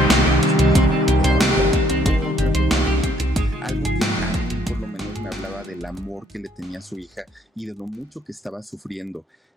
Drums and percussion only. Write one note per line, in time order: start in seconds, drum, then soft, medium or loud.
0.10 snare loud
0.10 closed hi-hat medium
0.43 closed hi-hat medium
0.59 closed hi-hat medium
0.75 kick loud
0.75 closed hi-hat medium
1.08 closed hi-hat medium
1.24 closed hi-hat medium
1.41 snare loud
1.41 closed hi-hat medium
1.73 kick loud
1.73 closed hi-hat medium
1.90 closed hi-hat medium
2.06 kick loud
2.06 closed hi-hat medium
2.38 closed hi-hat medium
2.55 closed hi-hat medium
2.71 snare loud
2.71 closed hi-hat medium
3.03 kick medium
3.03 closed hi-hat medium
3.20 closed hi-hat medium
3.36 kick loud
3.36 closed hi-hat medium
3.69 closed hi-hat medium
3.85 closed hi-hat medium
4.01 snare loud
4.01 closed hi-hat medium
4.34 kick loud
4.34 closed hi-hat medium
4.50 closed hi-hat medium
4.67 kick loud
4.67 closed hi-hat medium
4.99 snare medium
4.99 closed hi-hat medium
5.16 closed hi-hat medium
5.32 snare loud
5.32 closed hi-hat medium
5.64 closed hi-hat medium
5.81 closed hi-hat medium
5.97 kick loud
5.97 closed hi-hat medium
6.30 closed hi-hat medium
6.46 closed hi-hat medium
6.62 snare loud
6.62 closed hi-hat medium
6.95 kick loud
6.95 closed hi-hat medium
7.11 closed hi-hat medium
7.27 kick loud
7.27 closed hi-hat medium
7.60 closed hi-hat medium
7.76 closed hi-hat medium
7.93 snare loud
7.93 closed hi-hat medium
8.25 kick medium
8.25 closed hi-hat medium
8.42 closed hi-hat medium